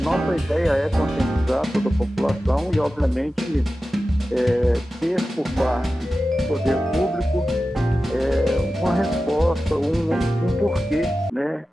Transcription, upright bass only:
0.10 D#2
0.37 E2
0.65 G2
0.92 D#2
1.09 muted upright bass stroke
1.19 G#2
5.47 F1
5.56 C2
5.84 D2
6.11 E2
6.38 G2
6.66 F2
6.93 D#2
7.20 D2
7.48 C2
7.75 A#1
8.03 C2
8.30 D2
8.57 G2
8.84 D#2
9.11 E2
9.39 D#2
9.66 G2
9.93 G#2
10.20 A#2
10.48 F2
10.75 G#2
10.91 muted upright bass stroke
11.03 G2

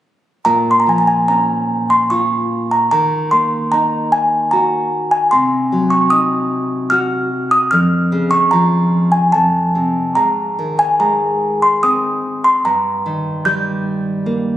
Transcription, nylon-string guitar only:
0.46 A#2
0.87 F3
1.29 C#4
2.11 F4
2.92 D#3
3.32 A#3
3.73 D#4
4.53 F#4
5.32 C3
5.72 F#3
6.12 D#4
6.92 F#4
7.72 F2
8.12 C#3
8.53 F3
9.34 F2
9.75 C3
10.16 G#2
10.59 D#3
11.00 G#3
11.83 C4
12.65 G2
13.06 D#3
13.46 G3
14.26 A#3

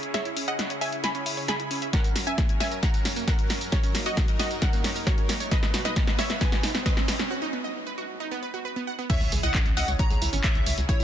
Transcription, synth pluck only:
0.14 C#5 E5
0.48 D#5 F#5
0.81 E5 G#5
1.04 G#5 B5
1.49 G#5 B5
1.93 A#4 F#5
2.27 E5 G#5
2.60 E5 G#5
2.83 F#5 A#5
3.28 A#4 F#5
3.72 A#4 C#5
4.06 F#4 D#5
4.40 F#4 D#5
4.62 A#4 F#5
5.07 A#4 C#5
5.52 B4 D#5
5.85 B4 D#5
6.19 C#5 E5
6.41 B4 G#5
6.86 B4 D#5
9.10 C#5 E5
9.43 D#5 F#5
9.77 D#5 F#5
9.99 C#5 A#5
10.44 C#5 E5
10.89 E4 C#5

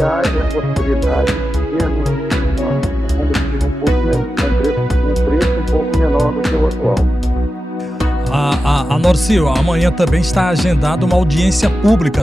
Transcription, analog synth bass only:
0.37 C#2
0.63 C#3
0.76 C#2
1.02 C#2
1.15 C#2
1.28 C#2
1.54 C#2
1.80 C#2
2.06 C#3
2.44 C#2
2.70 C#3
2.83 C#2
3.09 C#2
3.22 C#2
3.35 C#2
3.61 C#2
3.87 B1
4.13 B2
4.51 B1
4.77 B2
4.90 B1
5.16 B1
5.29 B1
5.42 B1
5.68 B1
5.94 B1
6.19 B2
6.58 B1
6.84 B2
6.97 B1
7.23 B1
7.36 B1
8.00 B1
8.26 B2
8.65 B1
8.91 B2
9.04 B1
9.30 B1
9.43 B1
9.56 B1
9.81 B1
10.07 B1
10.33 B2
10.72 B1
10.98 B2
11.11 B1
11.37 B1
11.50 B1
11.63 B1
11.89 B1
12.14 B1

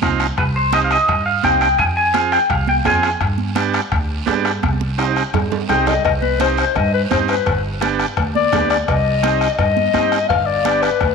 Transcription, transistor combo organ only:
0.02 C4 D#4 F4
0.72 C4 D#4 G4
1.43 C4 D#4 G4
2.14 C4 F4 G#4
2.85 C4 F4 G#4
3.55 B3 D4 G4
4.26 B3 D4 G4
4.98 C4 D#4 G4
5.69 C4 D#4 G4
6.40 C4 D#4 G4
7.10 C4 D#4 G4
7.81 B3 D4 G4
8.52 B3 D4 G4
9.23 C4 D#4 G4
9.94 C4 D#4 G4
10.65 B3 D4 G4

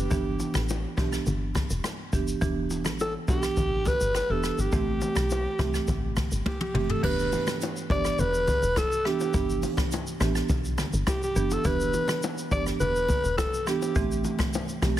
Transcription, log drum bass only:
0.11 G1
0.55 A1
0.98 B1
1.27 G1
1.71 E1
2.13 F#1
2.42 E1
2.86 A1
3.28 B1
3.57 A1
4.01 G1
4.30 E1
4.59 G1
4.73 A1
5.16 B1
5.59 C2
5.88 A1
6.32 G1
6.75 F#1
7.04 E1
7.90 G1
8.19 E1
8.63 E1
9.34 G1
10.21 A1
10.50 B1
10.94 G1
11.36 F#1
11.65 E1
12.51 G1
12.80 E1
13.24 E1
13.96 A1
14.82 B1

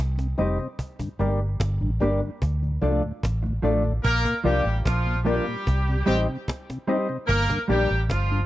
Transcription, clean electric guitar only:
0.39 G3 C4 D#4 G4
1.19 G3 A#3 D4 G4
2.02 G3 A#3 D4 G4
2.22 muted clean electric guitar stroke
2.82 F3 A3 D4 F4
3.43 muted clean electric guitar stroke
3.62 F3 A3 D4 F4
4.44 F3 A#3 D4 F4
5.25 F3 A#3 D4 F4
5.46 muted clean electric guitar stroke
6.06 G3 C4 D#4 G4
6.87 G3 C4 D#4 G4
7.68 G3 A#3 D4 G4

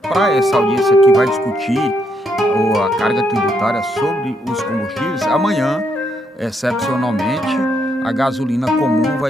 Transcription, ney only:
0.03 D#5
0.16 G5
0.53 A#5
0.58 G#5
0.77 G5
1.27 D#5
1.51 F5
1.76 G5
2.27 F5
2.38 G#5
2.44 G5
2.52 G#5
2.75 A#5
2.94 A#5
3.00 G#5
3.35 G5
3.48 F5
3.98 A#5
4.02 G#5
4.48 A#4
4.60 C#5
4.97 C5
5.22 D#5
5.95 C5
6.69 A#4
6.80 C#5
7.19 D#5
7.43 C5
8.67 D#5
9.03 C5

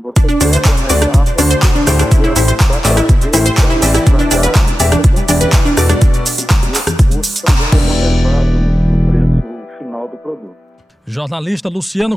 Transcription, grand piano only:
0.41 D3 A3 D4 F#4 C5
0.90 D3 A3 D4 F#4 D5
1.38 D3 A3 D4 F#4 C5
1.87 A2 A3 E4 G4 C5
2.36 A2 A3 E4 G4 C5
2.85 A2 A3 E4 G4 D5
3.33 A2 A3 E4 G4 C5
3.82 E3 B3 E4 G4 D5
4.31 E3 B3 E4 G4 D5
4.80 E3 B3 E4 G4 E5
5.29 E3 B3 E4 G4 D5
5.77 B2 B3 F#4 A4 D5
7.72 B3 E4 G4 D5

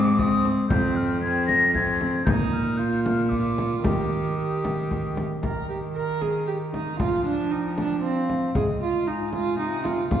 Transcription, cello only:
Already playing: G#2
0.70 F2
2.26 A#2
3.83 D#3
5.43 D#3
6.99 F3
8.55 G#2
9.58 C3
10.11 A#2

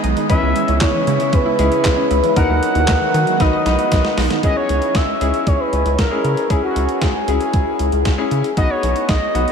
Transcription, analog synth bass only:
0.04 B1
0.30 C#2
0.42 C#2
0.68 C#2
0.81 C#2
1.07 C#3
1.33 C#2
1.59 C#2
1.85 C#2
2.11 C#2
2.36 D#2
2.49 D#2
2.75 D#2
2.88 D#2
3.14 D#3
3.40 B1
3.66 B1
3.92 B1
4.17 B1
4.43 C#2
4.69 C#2
4.95 C#2
5.21 C#2
5.47 C#2
5.73 C#2
5.86 C#2
5.99 C#2
6.24 C#3
6.50 C#2
6.76 C#2
7.02 C#2
7.28 C#2
7.54 C#2
7.80 C#2
7.93 C#2
8.05 C#2
8.31 C#3
8.57 B1
8.83 B1
9.09 B1
9.35 B1

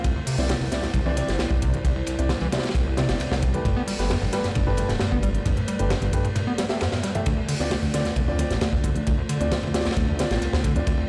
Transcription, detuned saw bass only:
0.04 C2
0.38 C2
0.61 C2
0.94 C2
1.28 G1
1.51 C2
1.85 C2
2.19 C2
2.41 C2
2.75 C2
3.09 G1
3.31 C2
3.65 G1
3.99 G1
4.22 G1
4.56 G1
4.89 D1
5.12 G1
5.46 G1
5.80 G1
6.02 G1
7.27 D2
7.60 D2
7.83 D2
8.16 D2
8.50 A1
8.73 D2
9.07 D2
9.41 D2
9.63 D2
9.97 D2
10.31 A1
10.53 D2
10.87 D2

